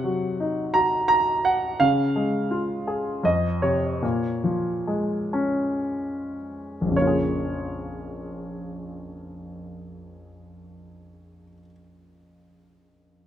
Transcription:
0.00 1.76 C3 medium
0.00 1.42 F#3 soft
0.00 0.77 F#5 medium
0.40 1.77 D#4 soft
0.74 1.77 F#4 soft
0.74 1.07 A#5 medium
1.08 1.45 A#5 medium
1.45 1.81 F#5 medium
1.80 3.20 C#3 medium
1.80 3.28 F5 medium
2.16 3.21 G#3 soft
2.51 3.22 F4 soft
2.87 3.23 G#4 soft
3.24 4.00 F2 medium
3.24 3.64 D#5 medium
3.62 4.02 C3 soft
3.62 5.81 C#5 medium
4.02 6.90 A#2 medium
4.44 6.34 F3 soft
4.87 6.89 G#3 soft
5.33 6.89 C#4 medium
6.81 11.44 A#1 soft
6.87 11.49 F2 soft
6.92 11.54 C#3 soft
6.97 11.60 A#3 soft
6.97 11.59 C#5 medium
7.02 11.64 F4 soft
7.07 11.70 G#4 soft

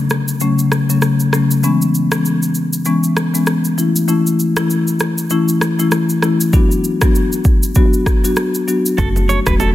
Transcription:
0.10 cross-stick medium
0.10 shaker medium
0.28 shaker medium
0.40 0.64 C#3 medium
0.40 0.64 F#3 medium
0.40 0.64 A3 medium
0.40 0.64 C#4 loud
0.40 shaker medium
0.59 shaker medium
0.72 cross-stick medium
0.72 shaker medium
0.89 1.09 C#3 medium
0.89 1.09 F#3 medium
0.89 1.09 A3 medium
0.89 1.09 C#4 medium
0.89 shaker medium
1.02 cross-stick medium
1.02 shaker medium
1.20 shaker soft
1.33 1.55 C#3 medium
1.33 1.56 F#3 medium
1.33 1.56 A3 medium
1.33 1.56 C#4 medium
1.33 cross-stick medium
1.33 shaker medium
1.51 shaker medium
1.63 1.86 E3 medium
1.63 1.86 G#3 medium
1.63 1.86 B3 medium
1.63 1.86 C#4 loud
1.63 shaker medium
1.82 shaker medium
1.95 shaker medium
2.12 2.31 E3 medium
2.12 2.32 G#3 medium
2.12 2.32 B3 medium
2.12 2.32 C#4 medium
2.12 cross-stick loud
2.12 shaker medium
2.25 shaker medium
2.43 shaker medium
2.55 shaker medium
2.73 shaker medium
2.85 3.09 E3 medium
2.85 3.09 G#3 medium
2.85 3.09 B3 medium
2.85 3.09 C#4 medium
2.85 shaker medium
3.04 shaker medium
3.17 cross-stick medium
3.17 shaker medium
3.34 3.54 E3 medium
3.34 3.54 G#3 medium
3.34 3.54 B3 medium
3.34 3.54 C#4 medium
3.34 shaker medium
3.47 cross-stick medium
3.47 shaker medium
3.65 shaker soft
3.78 4.00 E3 medium
3.78 4.00 A3 medium
3.78 4.01 C#4 medium
3.78 4.01 E4 medium
3.78 shaker medium
3.96 shaker loud
4.08 4.31 E3 medium
4.08 4.31 A3 medium
4.08 4.31 C#4 medium
4.08 4.31 E4 loud
4.08 shaker medium
4.27 shaker medium
4.39 shaker medium
4.56 4.76 E3 medium
4.56 4.76 A3 medium
4.56 4.76 C#4 medium
4.56 4.77 E4 medium
4.56 cross-stick loud
4.56 shaker medium
4.70 shaker medium
4.88 shaker medium
5.00 cross-stick medium
5.00 shaker medium
5.18 shaker medium
5.30 5.53 E3 medium
5.30 5.53 A3 medium
5.30 5.54 C#4 medium
5.30 5.54 E4 loud
5.30 shaker medium
5.48 shaker medium
5.61 cross-stick medium
5.61 shaker medium
5.79 5.99 E3 medium
5.79 5.99 A3 medium
5.79 5.99 C#4 medium
5.79 5.99 E4 medium
5.79 shaker medium
5.92 cross-stick medium
5.92 shaker medium
6.09 shaker soft
6.22 6.45 E3 medium
6.22 6.45 A3 medium
6.22 6.45 C#4 medium
6.22 6.46 E4 medium
6.22 cross-stick medium
6.22 shaker medium
6.41 shaker medium
6.53 6.76 F#3 medium
6.53 6.76 B3 medium
6.53 6.76 D4 medium
6.53 6.76 F#4 loud
6.53 kick loud
6.53 shaker medium
6.71 shaker medium
6.84 shaker medium
7.02 7.21 F#3 medium
7.02 7.21 B3 medium
7.02 7.21 D4 medium
7.02 7.22 F#4 medium
7.02 kick medium
7.02 cross-stick loud
7.02 shaker medium
7.15 shaker medium
7.32 shaker medium
7.45 kick medium
7.45 shaker medium
7.63 shaker medium
7.75 7.98 F#3 medium
7.75 7.98 B3 medium
7.75 7.98 D4 medium
7.75 7.99 F#4 medium
7.75 kick loud
7.75 shaker medium
7.93 shaker medium
8.06 kick medium
8.06 cross-stick medium
8.06 shaker medium
8.24 8.44 F#3 medium
8.24 8.44 B3 medium
8.24 8.44 D4 medium
8.24 8.44 F#4 medium
8.24 shaker medium
8.36 cross-stick medium
8.36 shaker medium
8.54 shaker soft
8.67 8.90 F#3 medium
8.67 8.90 B3 medium
8.67 8.90 D4 medium
8.67 8.91 F#4 medium
8.67 shaker medium
8.86 shaker loud
8.98 9.40 F#1 loud
8.98 9.21 F#3 medium
8.98 9.21 A3 medium
8.98 9.21 C#4 medium
8.98 9.21 F#4 medium
8.98 9.08 A4 medium
8.98 kick loud
8.98 low conga medium
8.98 shaker medium
9.16 low bongo medium
9.16 shaker medium
9.29 9.39 C#5 medium
9.29 low bongo medium
9.29 shaker medium
9.46 9.75 E1 medium
9.46 9.66 F#3 medium
9.46 9.66 A3 medium
9.46 9.66 C#4 medium
9.46 9.66 F#4 medium
9.46 9.54 B4 medium
9.46 kick medium
9.46 cross-stick loud
9.46 shaker medium
9.60 9.69 A4 medium
9.60 high bongo medium
9.60 shaker medium

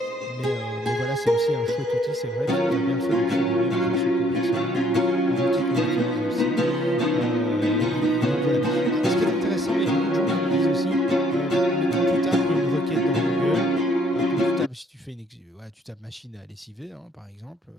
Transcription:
0.00 0.38 C5 loud
0.43 0.84 G#4 medium
0.86 1.23 G#4 medium
1.26 1.68 A#4 medium
1.68 2.45 B4 medium
2.47 2.70 D#3 medium
2.47 2.71 F#3 medium
2.47 2.70 C#4 medium
2.47 2.69 F4 medium
2.70 3.12 F#3 soft
2.70 3.11 C#4 soft
2.70 3.10 F4 soft
3.11 3.29 F#3 soft
3.11 3.30 C#4 soft
3.11 3.30 F4 medium
3.29 3.69 D#3 medium
3.29 3.70 F#3 medium
3.29 3.71 C#4 medium
3.29 3.72 F4 medium
3.70 3.93 D#3 medium
3.70 3.94 F#3 medium
3.70 3.94 C#4 medium
3.70 3.92 F4 medium
3.93 4.36 F#3 soft
3.93 4.34 C#4 soft
3.93 4.34 F4 medium
4.35 4.53 F#3 soft
4.35 4.53 C#4 medium
4.35 4.53 F4 medium
4.52 4.76 D#3 medium
4.52 4.76 F#3 medium
4.52 4.75 C#4 medium
4.52 4.73 F4 medium
4.75 4.93 F#3 soft
4.75 4.94 C#4 soft
4.75 4.94 F4 medium
4.94 5.34 D#3 medium
4.94 5.35 F#3 medium
4.94 5.36 C#4 medium
4.94 5.36 F4 medium
5.35 5.58 D#3 medium
5.35 5.59 F#3 medium
5.35 5.58 C#4 medium
5.35 5.56 F4 medium
5.57 5.76 F#3 soft
5.57 5.76 C#4 soft
5.57 5.76 F4 medium
5.74 5.98 C#3 medium
5.74 5.99 F3 medium
5.74 5.98 B3 medium
5.74 5.96 D#4 medium
5.97 6.40 F3 soft
5.97 6.38 B3 medium
5.97 6.37 D#4 medium
6.38 6.56 F3 soft
6.38 6.56 B3 medium
6.38 6.56 D#4 medium
6.57 6.97 C#3 medium
6.57 6.98 F3 medium
6.57 6.99 B3 medium
6.57 6.99 D#4 medium
6.99 7.22 C#3 medium
6.99 7.22 F3 medium
6.99 7.21 B3 medium
6.99 7.20 D#4 medium
7.21 7.64 F3 soft
7.21 7.62 B3 medium
7.21 7.61 D#4 medium
7.62 7.79 F3 medium
7.62 7.80 B3 medium
7.62 7.81 D#4 medium
7.80 8.03 C#3 medium
7.80 8.03 F3 medium
7.80 8.02 B3 medium
7.80 8.00 D#4 medium
8.02 8.21 F3 medium
8.02 8.21 B3 soft
8.02 8.21 D#4 medium
8.21 8.61 C#3 medium
8.21 8.62 F3 medium
8.21 8.63 B3 medium
8.21 8.64 D#4 medium
8.63 8.86 C#3 medium
8.63 8.86 F3 medium
8.63 8.85 B3 medium
8.63 8.83 D#4 medium
8.85 9.04 F3 soft
8.85 9.04 B3 soft
8.85 9.04 D#4 medium
9.03 9.27 D#3 medium
9.03 9.27 F#3 loud
9.03 9.26 C#4 loud
9.03 9.24 F4 loud
9.26 9.69 F#3 soft
9.26 9.68 C#4 soft
9.26 9.66 F4 medium
9.67 9.86 F#3 soft
9.67 9.86 C#4 medium
9.67 9.86 F4 medium
9.86 10.26 D#3 medium
9.86 10.27 F#3 medium
9.86 10.27 C#4 medium
9.86 10.28 F4 medium
10.27 10.50 D#3 medium
10.27 10.51 F#3 medium
10.27 10.51 C#4 medium
10.27 10.49 F4 medium
10.50 10.92 F#3 soft
10.50 10.91 C#4 medium
10.50 10.90 F4 medium
10.91 11.08 F#3 soft
10.91 11.09 C#4 medium
10.91 11.10 F4 medium
11.08 11.32 D#3 medium
11.08 11.32 F#3 medium
11.08 11.31 C#4 medium
11.08 11.30 F4 medium
11.31 11.49 F#3 soft
11.31 11.50 C#4 medium
11.31 11.50 F4 medium
11.50 11.90 D#3 medium
11.50 11.91 F#3 medium
11.50 11.91 C#4 medium
11.50 11.92 F4 medium
11.91 12.14 D#3 medium
11.91 12.14 F#3 medium
11.91 12.13 C#4 medium
11.91 12.11 F4 medium
12.12 12.31 F#3 soft
12.12 12.31 C#4 soft
12.12 12.32 F4 medium
12.31 12.55 D#3 medium
12.31 12.55 F#3 medium
12.31 12.54 C#4 medium
12.31 12.53 F4 loud
12.54 12.97 F#3 soft
12.54 12.96 C#4 soft
12.54 12.94 F4 medium
12.96 13.13 F#3 soft
12.96 13.14 C#4 medium
12.96 13.14 F4 medium
13.14 13.53 D#3 medium
13.14 13.54 F#3 medium
13.14 13.54 C#4 medium
13.14 13.55 F4 medium
13.54 13.78 D#3 medium
13.54 13.78 F#3 medium
13.54 13.77 C#4 medium
13.54 13.75 F4 medium
13.76 14.20 F#3 medium
13.76 14.19 C#4 medium
13.76 14.18 F4 medium
14.19 14.37 F#3 medium
14.19 14.37 C#4 medium
14.19 14.38 F4 medium
14.37 14.60 D#3 medium
14.37 14.61 F#3 medium
14.37 14.60 C#4 medium
14.37 14.58 F4 medium
14.59 14.67 F#3 soft
14.59 14.67 C#4 medium
14.59 14.67 F4 medium

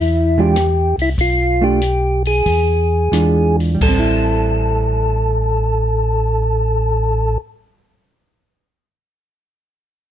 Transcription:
0.00 0.94 E2 medium
0.00 0.40 E4 medium
0.38 0.54 E3 medium
0.38 0.54 G#3 medium
0.38 0.55 D4 medium
0.38 0.55 F4 medium
0.38 0.96 G4 loud
0.56 cross-stick medium
0.56 closed hi-hat medium
0.98 1.16 C2 medium
0.98 open hi-hat soft
1.02 1.10 E4 medium
1.18 2.42 B1 medium
1.18 1.64 F4 loud
1.18 kick soft
1.18 open hi-hat soft
1.61 1.79 A3 medium
1.61 1.79 D4 medium
1.61 1.80 F4 medium
1.61 2.23 G4 medium
1.81 closed hi-hat medium
2.25 3.57 G#4 medium
2.25 open hi-hat soft
2.46 3.09 E2 medium
2.46 kick soft
2.46 open hi-hat soft
3.12 3.77 E2 medium
3.12 3.81 E3 medium
3.12 3.74 G#3 soft
3.12 3.82 D4 medium
3.12 3.82 F4 medium
3.12 cross-stick medium
3.12 closed hi-hat soft
3.60 open hi-hat soft
3.74 8.08 G3 medium
3.81 7.37 A1 medium
3.81 7.38 A4 medium
3.81 kick medium
3.81 crash medium
3.88 8.15 C4 medium
3.99 8.20 E4 medium

